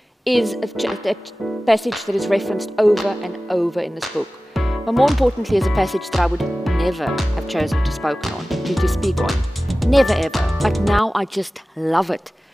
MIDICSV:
0, 0, Header, 1, 7, 480
1, 0, Start_track
1, 0, Tempo, 526316
1, 319, Time_signature, 4, 2, 24, 8
1, 10021, End_track
2, 0, Start_track
2, 0, Title_t, "Clean electric guitar"
2, 0, Program_c, 0, 27
2, 4154, Note_on_c, 0, 62, 107
2, 4159, Note_on_c, 0, 66, 90
2, 4163, Note_on_c, 0, 73, 103
2, 4164, Note_on_c, 0, 64, 85
2, 4343, Note_off_c, 0, 62, 0
2, 4343, Note_off_c, 0, 64, 0
2, 4344, Note_off_c, 0, 66, 0
2, 4344, Note_off_c, 0, 73, 0
2, 4525, Note_on_c, 0, 64, 76
2, 4531, Note_on_c, 0, 73, 85
2, 4534, Note_on_c, 0, 66, 67
2, 4537, Note_on_c, 0, 62, 70
2, 4638, Note_off_c, 0, 62, 0
2, 4639, Note_off_c, 0, 64, 0
2, 4639, Note_off_c, 0, 66, 0
2, 4640, Note_off_c, 0, 73, 0
2, 5115, Note_on_c, 0, 62, 77
2, 5120, Note_on_c, 0, 66, 72
2, 5125, Note_on_c, 0, 73, 81
2, 5128, Note_on_c, 0, 64, 71
2, 5599, Note_off_c, 0, 62, 0
2, 5599, Note_off_c, 0, 64, 0
2, 5599, Note_off_c, 0, 66, 0
2, 5599, Note_off_c, 0, 73, 0
2, 6075, Note_on_c, 0, 62, 104
2, 6080, Note_on_c, 0, 66, 96
2, 6084, Note_on_c, 0, 73, 105
2, 6087, Note_on_c, 0, 64, 77
2, 6263, Note_off_c, 0, 62, 0
2, 6264, Note_off_c, 0, 64, 0
2, 6265, Note_off_c, 0, 66, 0
2, 6265, Note_off_c, 0, 73, 0
2, 6443, Note_on_c, 0, 64, 72
2, 6449, Note_on_c, 0, 73, 82
2, 6455, Note_on_c, 0, 66, 66
2, 6458, Note_on_c, 0, 62, 66
2, 6558, Note_off_c, 0, 62, 0
2, 6558, Note_off_c, 0, 64, 0
2, 6559, Note_off_c, 0, 66, 0
2, 6559, Note_off_c, 0, 73, 0
2, 7033, Note_on_c, 0, 62, 81
2, 7040, Note_on_c, 0, 66, 69
2, 7046, Note_on_c, 0, 73, 84
2, 7048, Note_on_c, 0, 64, 68
2, 7518, Note_off_c, 0, 62, 0
2, 7519, Note_off_c, 0, 64, 0
2, 7519, Note_off_c, 0, 66, 0
2, 7520, Note_off_c, 0, 73, 0
2, 7993, Note_on_c, 0, 66, 108
2, 7998, Note_on_c, 0, 69, 88
2, 8003, Note_on_c, 0, 74, 101
2, 8127, Note_off_c, 0, 66, 0
2, 8128, Note_off_c, 0, 69, 0
2, 8129, Note_off_c, 0, 74, 0
2, 8366, Note_on_c, 0, 74, 91
2, 8368, Note_on_c, 0, 69, 70
2, 8372, Note_on_c, 0, 66, 70
2, 8477, Note_off_c, 0, 66, 0
2, 8478, Note_off_c, 0, 69, 0
2, 8479, Note_off_c, 0, 74, 0
2, 9085, Note_on_c, 0, 74, 111
2, 9087, Note_on_c, 0, 69, 92
2, 9091, Note_on_c, 0, 66, 88
2, 9262, Note_off_c, 0, 66, 0
2, 9262, Note_off_c, 0, 69, 0
2, 9263, Note_off_c, 0, 74, 0
2, 9434, Note_on_c, 0, 66, 82
2, 9438, Note_on_c, 0, 69, 74
2, 9444, Note_on_c, 0, 74, 84
2, 9678, Note_off_c, 0, 66, 0
2, 9678, Note_off_c, 0, 69, 0
2, 9679, Note_off_c, 0, 74, 0
2, 9914, Note_on_c, 0, 66, 116
2, 9918, Note_on_c, 0, 69, 85
2, 9923, Note_on_c, 0, 74, 105
2, 10021, Note_off_c, 0, 66, 0
2, 10021, Note_off_c, 0, 69, 0
2, 10021, Note_off_c, 0, 74, 0
2, 10021, End_track
3, 0, Start_track
3, 0, Title_t, "Grand piano"
3, 0, Program_c, 1, 0
3, 312, Note_on_c, 1, 57, 69
3, 314, Note_on_c, 1, 62, 63
3, 318, Note_on_c, 1, 64, 64
3, 319, Note_on_c, 1, 66, 64
3, 321, Note_on_c, 1, 71, 78
3, 519, Note_off_c, 1, 57, 0
3, 520, Note_off_c, 1, 62, 0
3, 522, Note_off_c, 1, 64, 0
3, 522, Note_off_c, 1, 66, 0
3, 523, Note_off_c, 1, 71, 0
3, 684, Note_on_c, 1, 57, 67
3, 686, Note_on_c, 1, 62, 60
3, 689, Note_on_c, 1, 64, 62
3, 691, Note_on_c, 1, 66, 60
3, 693, Note_on_c, 1, 71, 74
3, 802, Note_off_c, 1, 57, 0
3, 803, Note_off_c, 1, 62, 0
3, 805, Note_off_c, 1, 64, 0
3, 806, Note_off_c, 1, 66, 0
3, 807, Note_off_c, 1, 71, 0
3, 1274, Note_on_c, 1, 57, 66
3, 1276, Note_on_c, 1, 62, 60
3, 1278, Note_on_c, 1, 64, 62
3, 1280, Note_on_c, 1, 66, 61
3, 1283, Note_on_c, 1, 71, 72
3, 1411, Note_off_c, 1, 57, 0
3, 1412, Note_off_c, 1, 62, 0
3, 1413, Note_off_c, 1, 64, 0
3, 1414, Note_off_c, 1, 66, 0
3, 1415, Note_off_c, 1, 71, 0
3, 1991, Note_on_c, 1, 57, 72
3, 1994, Note_on_c, 1, 62, 65
3, 1997, Note_on_c, 1, 64, 68
3, 1997, Note_on_c, 1, 66, 67
3, 2000, Note_on_c, 1, 71, 78
3, 2208, Note_off_c, 1, 57, 0
3, 2210, Note_off_c, 1, 62, 0
3, 2211, Note_off_c, 1, 64, 0
3, 2212, Note_off_c, 1, 66, 0
3, 2213, Note_off_c, 1, 71, 0
3, 2234, Note_on_c, 1, 57, 73
3, 2237, Note_on_c, 1, 62, 66
3, 2239, Note_on_c, 1, 64, 66
3, 2241, Note_on_c, 1, 66, 66
3, 2244, Note_on_c, 1, 71, 82
3, 2371, Note_off_c, 1, 57, 0
3, 2372, Note_off_c, 1, 62, 0
3, 2373, Note_off_c, 1, 64, 0
3, 2375, Note_off_c, 1, 66, 0
3, 2376, Note_off_c, 1, 71, 0
3, 2599, Note_on_c, 1, 57, 71
3, 2604, Note_on_c, 1, 62, 64
3, 2609, Note_on_c, 1, 64, 64
3, 2613, Note_on_c, 1, 66, 66
3, 2618, Note_on_c, 1, 71, 78
3, 4127, Note_off_c, 1, 57, 0
3, 4130, Note_off_c, 1, 62, 0
3, 4132, Note_off_c, 1, 64, 0
3, 4135, Note_off_c, 1, 66, 0
3, 4137, Note_off_c, 1, 71, 0
3, 4155, Note_on_c, 1, 57, 70
3, 4156, Note_on_c, 1, 62, 67
3, 4159, Note_on_c, 1, 64, 65
3, 4162, Note_on_c, 1, 66, 64
3, 4165, Note_on_c, 1, 73, 81
3, 4360, Note_off_c, 1, 57, 0
3, 4361, Note_off_c, 1, 62, 0
3, 4363, Note_off_c, 1, 64, 0
3, 4364, Note_off_c, 1, 66, 0
3, 4365, Note_off_c, 1, 73, 0
3, 4522, Note_on_c, 1, 57, 70
3, 4527, Note_on_c, 1, 62, 62
3, 4529, Note_on_c, 1, 64, 65
3, 4530, Note_on_c, 1, 66, 65
3, 4532, Note_on_c, 1, 73, 75
3, 4641, Note_off_c, 1, 57, 0
3, 4643, Note_off_c, 1, 62, 0
3, 4645, Note_off_c, 1, 64, 0
3, 4645, Note_off_c, 1, 66, 0
3, 4646, Note_off_c, 1, 73, 0
3, 5116, Note_on_c, 1, 57, 69
3, 5119, Note_on_c, 1, 62, 63
3, 5120, Note_on_c, 1, 64, 63
3, 5123, Note_on_c, 1, 66, 64
3, 5127, Note_on_c, 1, 73, 74
3, 5252, Note_off_c, 1, 57, 0
3, 5254, Note_off_c, 1, 62, 0
3, 5254, Note_off_c, 1, 64, 0
3, 5256, Note_off_c, 1, 66, 0
3, 5257, Note_off_c, 1, 73, 0
3, 5832, Note_on_c, 1, 57, 77
3, 5835, Note_on_c, 1, 62, 67
3, 5837, Note_on_c, 1, 64, 67
3, 5841, Note_on_c, 1, 66, 68
3, 5841, Note_on_c, 1, 73, 82
3, 6049, Note_off_c, 1, 57, 0
3, 6050, Note_off_c, 1, 62, 0
3, 6052, Note_off_c, 1, 64, 0
3, 6053, Note_off_c, 1, 66, 0
3, 6054, Note_off_c, 1, 73, 0
3, 6074, Note_on_c, 1, 57, 76
3, 6076, Note_on_c, 1, 62, 69
3, 6079, Note_on_c, 1, 64, 69
3, 6080, Note_on_c, 1, 66, 68
3, 6083, Note_on_c, 1, 73, 86
3, 6211, Note_off_c, 1, 57, 0
3, 6212, Note_off_c, 1, 62, 0
3, 6214, Note_off_c, 1, 64, 0
3, 6214, Note_off_c, 1, 66, 0
3, 6216, Note_off_c, 1, 73, 0
3, 6436, Note_on_c, 1, 57, 75
3, 6440, Note_on_c, 1, 62, 66
3, 6446, Note_on_c, 1, 64, 68
3, 6450, Note_on_c, 1, 66, 68
3, 6455, Note_on_c, 1, 73, 82
3, 7731, Note_off_c, 1, 57, 0
3, 7733, Note_off_c, 1, 62, 0
3, 7735, Note_off_c, 1, 64, 0
3, 7738, Note_off_c, 1, 66, 0
3, 7740, Note_off_c, 1, 73, 0
3, 7754, Note_on_c, 1, 57, 67
3, 7756, Note_on_c, 1, 62, 61
3, 7760, Note_on_c, 1, 64, 63
3, 7761, Note_on_c, 1, 66, 62
3, 7763, Note_on_c, 1, 73, 77
3, 7970, Note_off_c, 1, 57, 0
3, 7971, Note_off_c, 1, 62, 0
3, 7973, Note_off_c, 1, 64, 0
3, 7974, Note_off_c, 1, 66, 0
3, 7975, Note_off_c, 1, 73, 0
3, 7994, Note_on_c, 1, 57, 73
3, 7996, Note_on_c, 1, 62, 68
3, 7998, Note_on_c, 1, 64, 68
3, 8001, Note_on_c, 1, 66, 69
3, 8002, Note_on_c, 1, 71, 81
3, 8200, Note_off_c, 1, 57, 0
3, 8201, Note_off_c, 1, 62, 0
3, 8202, Note_off_c, 1, 64, 0
3, 8203, Note_off_c, 1, 66, 0
3, 8204, Note_off_c, 1, 71, 0
3, 8360, Note_on_c, 1, 57, 72
3, 8363, Note_on_c, 1, 62, 64
3, 8367, Note_on_c, 1, 64, 64
3, 8369, Note_on_c, 1, 66, 64
3, 8369, Note_on_c, 1, 71, 80
3, 8480, Note_off_c, 1, 57, 0
3, 8482, Note_off_c, 1, 62, 0
3, 8483, Note_off_c, 1, 64, 0
3, 8484, Note_off_c, 1, 71, 0
3, 8485, Note_off_c, 1, 66, 0
3, 8951, Note_on_c, 1, 57, 71
3, 8953, Note_on_c, 1, 62, 67
3, 8955, Note_on_c, 1, 64, 64
3, 8957, Note_on_c, 1, 66, 65
3, 8960, Note_on_c, 1, 71, 77
3, 9089, Note_off_c, 1, 57, 0
3, 9090, Note_off_c, 1, 62, 0
3, 9091, Note_off_c, 1, 64, 0
3, 9092, Note_off_c, 1, 66, 0
3, 9094, Note_off_c, 1, 71, 0
3, 9669, Note_on_c, 1, 57, 75
3, 9672, Note_on_c, 1, 62, 69
3, 9675, Note_on_c, 1, 64, 69
3, 9677, Note_on_c, 1, 66, 70
3, 9679, Note_on_c, 1, 71, 87
3, 9888, Note_off_c, 1, 57, 0
3, 9889, Note_off_c, 1, 62, 0
3, 9891, Note_off_c, 1, 64, 0
3, 9891, Note_off_c, 1, 66, 0
3, 9893, Note_off_c, 1, 71, 0
3, 9911, Note_on_c, 1, 57, 78
3, 9913, Note_on_c, 1, 62, 70
3, 9915, Note_on_c, 1, 64, 70
3, 9918, Note_on_c, 1, 66, 71
3, 9920, Note_on_c, 1, 71, 88
3, 10021, Note_off_c, 1, 57, 0
3, 10021, Note_off_c, 1, 62, 0
3, 10021, Note_off_c, 1, 64, 0
3, 10021, Note_off_c, 1, 66, 0
3, 10021, Note_off_c, 1, 71, 0
3, 10021, End_track
4, 0, Start_track
4, 0, Title_t, "Picked electric bass"
4, 0, Program_c, 2, 34
4, 7997, Note_on_c, 2, 40, 93
4, 8182, Note_off_c, 2, 40, 0
4, 8238, Note_on_c, 2, 28, 88
4, 8423, Note_off_c, 2, 28, 0
4, 8477, Note_on_c, 2, 40, 86
4, 8575, Note_off_c, 2, 40, 0
4, 8718, Note_on_c, 2, 28, 79
4, 8815, Note_off_c, 2, 28, 0
4, 8848, Note_on_c, 2, 28, 89
4, 8931, Note_off_c, 2, 28, 0
4, 8956, Note_on_c, 2, 40, 93
4, 9054, Note_off_c, 2, 40, 0
4, 9196, Note_on_c, 2, 28, 89
4, 9294, Note_off_c, 2, 28, 0
4, 9437, Note_on_c, 2, 40, 83
4, 9622, Note_off_c, 2, 40, 0
4, 9676, Note_on_c, 2, 28, 85
4, 9775, Note_off_c, 2, 28, 0
4, 9806, Note_on_c, 2, 28, 99
4, 9889, Note_off_c, 2, 28, 0
4, 9916, Note_on_c, 2, 40, 92
4, 10021, Note_off_c, 2, 40, 0
4, 10021, End_track
5, 0, Start_track
5, 0, Title_t, "Muted clean electric guitar strokes"
5, 4767, Note_on_c, 9, 29, 84
5, 4859, Note_off_c, 9, 29, 0
5, 4877, Note_on_c, 9, 29, 32
5, 4969, Note_off_c, 9, 29, 0
5, 6687, Note_on_c, 9, 29, 77
5, 6778, Note_off_c, 9, 29, 0
5, 6798, Note_on_c, 9, 29, 30
5, 6889, Note_off_c, 9, 29, 0
5, 8233, Note_on_c, 9, 29, 79
5, 8324, Note_off_c, 9, 29, 0
5, 8605, Note_on_c, 9, 29, 31
5, 8696, Note_off_c, 9, 29, 0
5, 8845, Note_on_c, 9, 29, 32
5, 8936, Note_off_c, 9, 29, 0
5, 10021, End_track
6, 0, Start_track
6, 0, Title_t, "Muted picked electric bass strokes"
6, 9326, Note_on_c, 9, 29, 40
6, 9417, Note_off_c, 9, 29, 0
6, 10021, End_track
7, 0, Start_track
7, 0, Title_t, "Drums"
7, 801, Note_on_c, 9, 39, 109
7, 892, Note_off_c, 9, 39, 0
7, 1761, Note_on_c, 9, 39, 107
7, 1853, Note_off_c, 9, 39, 0
7, 2720, Note_on_c, 9, 39, 112
7, 2811, Note_off_c, 9, 39, 0
7, 3680, Note_on_c, 9, 39, 113
7, 3771, Note_off_c, 9, 39, 0
7, 4158, Note_on_c, 9, 36, 110
7, 4249, Note_off_c, 9, 36, 0
7, 4531, Note_on_c, 9, 63, 83
7, 4622, Note_off_c, 9, 63, 0
7, 4638, Note_on_c, 9, 36, 117
7, 4640, Note_on_c, 9, 39, 110
7, 4730, Note_off_c, 9, 36, 0
7, 4731, Note_off_c, 9, 39, 0
7, 5008, Note_on_c, 9, 64, 77
7, 5099, Note_off_c, 9, 64, 0
7, 5118, Note_on_c, 9, 36, 112
7, 5209, Note_off_c, 9, 36, 0
7, 5244, Note_on_c, 9, 63, 65
7, 5335, Note_off_c, 9, 63, 0
7, 5598, Note_on_c, 9, 36, 114
7, 5601, Note_on_c, 9, 39, 113
7, 5689, Note_off_c, 9, 36, 0
7, 5692, Note_off_c, 9, 39, 0
7, 5840, Note_on_c, 9, 63, 83
7, 5932, Note_off_c, 9, 63, 0
7, 6077, Note_on_c, 9, 36, 107
7, 6169, Note_off_c, 9, 36, 0
7, 6447, Note_on_c, 9, 63, 79
7, 6538, Note_off_c, 9, 63, 0
7, 6557, Note_on_c, 9, 36, 117
7, 6560, Note_on_c, 9, 39, 107
7, 6648, Note_off_c, 9, 36, 0
7, 6651, Note_off_c, 9, 39, 0
7, 6931, Note_on_c, 9, 64, 73
7, 7023, Note_off_c, 9, 64, 0
7, 7037, Note_on_c, 9, 36, 110
7, 7128, Note_off_c, 9, 36, 0
7, 7167, Note_on_c, 9, 63, 61
7, 7259, Note_off_c, 9, 63, 0
7, 7512, Note_on_c, 9, 64, 66
7, 7520, Note_on_c, 9, 39, 111
7, 7603, Note_off_c, 9, 64, 0
7, 7611, Note_off_c, 9, 39, 0
7, 7649, Note_on_c, 9, 38, 47
7, 7740, Note_off_c, 9, 38, 0
7, 7758, Note_on_c, 9, 38, 75
7, 7764, Note_on_c, 9, 63, 85
7, 7849, Note_off_c, 9, 38, 0
7, 7856, Note_off_c, 9, 63, 0
7, 7888, Note_on_c, 9, 38, 77
7, 7979, Note_off_c, 9, 38, 0
7, 7997, Note_on_c, 9, 36, 110
7, 7998, Note_on_c, 9, 42, 52
7, 8088, Note_off_c, 9, 36, 0
7, 8090, Note_off_c, 9, 42, 0
7, 8128, Note_on_c, 9, 42, 26
7, 8219, Note_off_c, 9, 42, 0
7, 8238, Note_on_c, 9, 46, 101
7, 8329, Note_off_c, 9, 46, 0
7, 8363, Note_on_c, 9, 63, 85
7, 8368, Note_on_c, 9, 42, 51
7, 8454, Note_off_c, 9, 63, 0
7, 8459, Note_off_c, 9, 42, 0
7, 8476, Note_on_c, 9, 36, 112
7, 8478, Note_on_c, 9, 42, 51
7, 8481, Note_on_c, 9, 39, 115
7, 8568, Note_off_c, 9, 36, 0
7, 8570, Note_off_c, 9, 42, 0
7, 8572, Note_off_c, 9, 39, 0
7, 8608, Note_on_c, 9, 42, 27
7, 8699, Note_off_c, 9, 42, 0
7, 8716, Note_on_c, 9, 46, 102
7, 8807, Note_off_c, 9, 46, 0
7, 8834, Note_on_c, 9, 64, 80
7, 8848, Note_on_c, 9, 42, 52
7, 8925, Note_off_c, 9, 64, 0
7, 8939, Note_off_c, 9, 42, 0
7, 8956, Note_on_c, 9, 36, 113
7, 8956, Note_on_c, 9, 42, 53
7, 8959, Note_on_c, 9, 63, 57
7, 9047, Note_off_c, 9, 36, 0
7, 9047, Note_off_c, 9, 42, 0
7, 9050, Note_off_c, 9, 63, 0
7, 9087, Note_on_c, 9, 42, 26
7, 9178, Note_off_c, 9, 42, 0
7, 9195, Note_on_c, 9, 46, 97
7, 9287, Note_off_c, 9, 46, 0
7, 9326, Note_on_c, 9, 42, 54
7, 9417, Note_off_c, 9, 42, 0
7, 9436, Note_on_c, 9, 36, 111
7, 9436, Note_on_c, 9, 42, 54
7, 9438, Note_on_c, 9, 39, 116
7, 9527, Note_off_c, 9, 36, 0
7, 9527, Note_off_c, 9, 42, 0
7, 9529, Note_off_c, 9, 39, 0
7, 9566, Note_on_c, 9, 42, 25
7, 9657, Note_off_c, 9, 42, 0
7, 9668, Note_on_c, 9, 63, 95
7, 9675, Note_on_c, 9, 46, 98
7, 9759, Note_off_c, 9, 63, 0
7, 9766, Note_off_c, 9, 46, 0
7, 9804, Note_on_c, 9, 42, 52
7, 9895, Note_off_c, 9, 42, 0
7, 9913, Note_on_c, 9, 42, 49
7, 9916, Note_on_c, 9, 36, 113
7, 10004, Note_off_c, 9, 42, 0
7, 10007, Note_off_c, 9, 36, 0
7, 10021, End_track
0, 0, End_of_file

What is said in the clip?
is a, a, passage that is referenced over and over in this book. But more importantly, is a passage that I would never have chosen to, spoken on, to, to speak on. Never ever. But now I just love it.